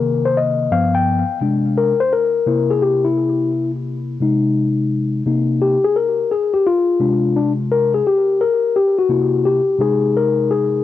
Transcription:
0.00 0.68 C3 medium
0.00 0.69 D#3 medium
0.00 0.69 A#3 medium
0.00 0.27 A#4 medium
0.26 0.38 C5 medium
0.37 0.73 D#5 medium
0.71 1.22 G2 medium
0.71 1.22 F3 medium
0.71 1.23 B3 medium
0.71 0.93 F5 loud
0.95 1.39 G5 medium
1.41 1.92 C3 soft
1.41 1.92 G#3 soft
1.41 1.92 D4 medium
1.78 2.01 A#4 medium
2.00 2.12 C5 loud
2.13 2.72 A#4 loud
2.46 4.17 C3 medium
2.46 4.17 A#3 soft
2.46 3.04 E4 medium
2.70 2.82 G#4 medium
2.82 3.05 G4 medium
3.05 3.70 E4 medium
4.21 5.22 C3 medium
4.21 5.22 G#3 medium
4.21 5.22 D#4 medium
5.26 5.76 C3 medium
5.26 5.76 A#3 soft
5.26 5.77 D#4 medium
5.62 5.85 G4 medium
5.85 5.96 G#4 medium
5.96 6.32 A#4 medium
6.31 6.52 G#4 medium
6.54 6.66 G4 medium
6.67 7.38 F4 medium
7.00 8.01 C3 medium
7.00 8.01 G#3 soft
7.00 7.35 D4 medium
7.36 7.52 D4 medium
7.71 7.92 A#4 loud
7.94 8.06 G#4 medium
8.07 8.42 G4 medium
8.41 8.76 A#4 medium
8.76 8.97 G4 medium
8.99 9.46 F#4 medium
9.09 9.60 C3 medium
9.09 9.60 A#3 soft
9.09 9.60 E4 medium
9.46 9.81 G4 medium
9.79 10.80 C3 medium
9.79 10.80 G#3 medium
9.79 10.80 D#4 medium
9.79 10.16 G#4 medium
10.17 10.51 A#4 medium
10.51 10.84 G#4 medium

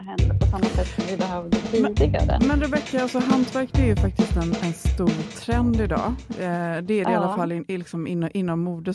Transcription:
0.18 0.37 G1 medium
0.18 kick medium
0.18 closed hi-hat medium
0.41 0.50 G1 medium
0.41 kick medium
0.41 closed hi-hat medium
0.63 snare loud
0.63 closed hi-hat medium
0.75 kick medium
0.85 closed hi-hat medium
0.98 snare soft
1.08 closed hi-hat medium
1.19 snare soft
1.53 snare loud
1.53 closed hi-hat medium
1.64 snare soft
1.75 closed hi-hat medium
1.97 2.15 G1 loud
1.97 kick loud
1.97 closed hi-hat medium
2.19 2.28 G1 medium
2.19 kick medium
2.19 closed hi-hat medium
2.30 kick medium
2.41 snare loud
2.41 closed hi-hat medium
2.52 kick medium
2.64 closed hi-hat medium
2.75 snare soft
2.86 closed hi-hat medium
2.97 snare soft
3.08 closed hi-hat medium
3.19 snare soft
3.30 snare loud
3.30 closed hi-hat medium
3.41 snare soft
3.52 closed hi-hat medium
3.74 3.92 G1 loud
3.74 kick loud
3.74 closed hi-hat medium
3.97 4.06 G1 medium
3.97 kick medium
3.97 closed hi-hat medium
4.19 snare loud
4.19 closed hi-hat medium
4.31 kick medium
4.41 closed hi-hat medium
4.52 snare medium
4.63 closed hi-hat medium
4.85 kick loud
4.85 closed hi-hat medium
5.07 snare loud
5.07 closed hi-hat medium
5.19 snare medium
5.31 closed hi-hat medium
5.51 5.70 G1 loud
5.51 kick loud
5.51 closed hi-hat medium
5.74 5.83 G1 medium
5.74 kick medium
5.74 closed hi-hat medium
5.85 kick medium
5.97 snare loud
5.97 closed hi-hat medium
6.08 kick loud
6.19 closed hi-hat medium
6.30 snare soft
6.41 closed hi-hat medium
6.52 snare soft
6.63 closed hi-hat medium
6.75 6.84 G2 soft
6.75 snare soft
6.85 6.95 G2 loud
6.85 snare medium
6.85 closed hi-hat medium
6.91 snare medium
6.91 closed hi-hat medium
6.97 7.06 F1 medium
6.97 snare medium
6.97 closed hi-hat medium
7.03 snare medium
7.03 closed hi-hat medium
7.08 7.17 D2 medium
7.08 closed hi-hat medium

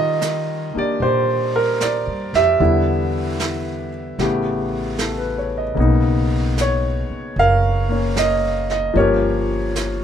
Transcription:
0.00 0.71 D#3 medium
0.00 2.59 D#3 soft
0.00 2.58 G3 soft
0.00 2.61 F4 soft
0.00 0.79 D#5 medium
0.22 snare soft
0.22 hi-hat pedal medium
0.74 2.59 A#3 soft
0.74 2.60 D4 soft
0.74 1.02 G4 soft
0.74 muted upright bass stroke soft
0.78 1.04 D5 medium
1.00 2.02 A#2 medium
1.00 2.35 G4 medium
1.00 1.51 C5 medium
1.00 brush sweep soft
1.56 1.82 A#4 medium
1.81 2.35 D5 medium
1.81 snare soft
1.81 hi-hat pedal soft
2.07 2.32 G2 soft
2.33 2.58 F2 medium
2.33 3.90 G4 soft
2.33 3.89 E5 medium
2.33 snare soft
2.60 4.15 E2 medium
2.60 4.18 D3 soft
2.60 4.18 G3 soft
2.60 4.18 B3 soft
2.60 4.19 E4 soft
2.60 brush sweep soft
3.40 snare soft
3.40 hi-hat pedal soft
4.19 5.73 A1 medium
4.19 5.73 C#3 soft
4.19 5.78 A3 soft
4.19 5.77 B3 soft
4.19 5.78 G4 medium
4.19 brush sweep soft
4.19 snare soft
4.98 5.35 A4 soft
4.98 snare soft
4.98 hi-hat pedal soft
5.18 5.52 B4 soft
5.38 5.62 C#5 soft
5.58 5.85 D#5 soft
5.75 7.06 B1 medium
5.75 8.94 C#3 soft
5.75 7.88 A#3 soft
5.75 8.96 B3 soft
5.75 brush sweep soft
5.80 8.97 D#4 soft
6.58 7.41 C#5 medium
6.58 snare soft
6.58 hi-hat pedal soft
7.10 muted upright bass stroke soft
7.36 8.91 F#1 medium
7.36 8.93 A#4 medium
7.36 8.20 F5 medium
7.36 brush sweep soft
7.89 8.93 A#3 soft
7.89 8.95 C#4 soft
8.16 8.70 D#5 medium
8.16 snare soft
8.16 hi-hat pedal soft
8.70 8.97 D#5 medium
8.70 snare soft
8.94 10.03 G1 medium
8.94 10.03 F3 medium
8.94 10.03 A#3 soft
8.94 10.03 C#4 soft
8.94 10.03 C#5 medium
8.94 brush sweep soft
8.98 10.03 G4 medium
8.98 10.03 A#4 soft
9.76 snare soft
9.76 hi-hat pedal soft

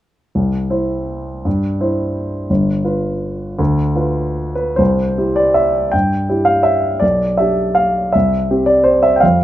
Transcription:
0.35 0.70 C2 soft
0.70 1.41 E4 soft
0.70 1.41 C5 soft
1.45 1.79 G2 soft
1.80 2.46 E4 soft
1.80 2.46 C5 soft
2.50 2.84 G1 soft
2.84 3.55 F4 soft
2.84 3.55 B4 soft
3.59 3.95 D2 soft
3.96 4.75 F4 soft
3.96 4.54 B4 soft
4.55 4.78 B4 soft
4.76 5.17 C2 soft
4.76 5.36 C5 soft
5.18 5.89 E4 soft
5.18 5.89 G4 soft
5.36 5.56 D5 soft
5.54 5.92 E5 soft
5.92 6.27 G2 soft
5.92 6.46 G5 soft
6.29 6.99 E4 soft
6.29 6.99 G4 soft
6.45 6.65 F5 medium
6.63 7.01 E5 medium
7.00 7.37 B1 soft
7.00 7.38 D5 soft
7.38 8.10 D4 soft
7.38 8.10 G4 soft
7.38 7.76 E5 soft
7.75 8.13 F5 medium
8.13 8.49 C2 soft
8.13 8.67 E5 soft
8.51 9.19 C4 soft
8.51 9.19 G4 soft
8.66 8.86 D5 medium
8.84 9.03 C5 medium
9.03 9.15 E5 medium
9.16 9.23 G5 soft
9.20 9.43 F2 soft
9.20 9.43 F5 medium

